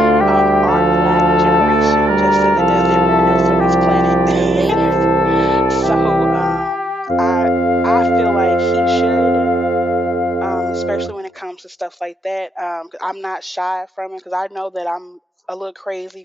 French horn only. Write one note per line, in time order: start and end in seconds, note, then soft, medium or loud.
0.00 0.23 A3 medium
0.22 0.68 G3 medium
0.70 1.63 F3 soft
1.61 2.11 A3 medium
2.09 2.56 G3 medium
2.57 4.64 F3 medium
4.68 5.46 E3 soft
5.84 6.63 E3 soft
7.10 11.04 C4 soft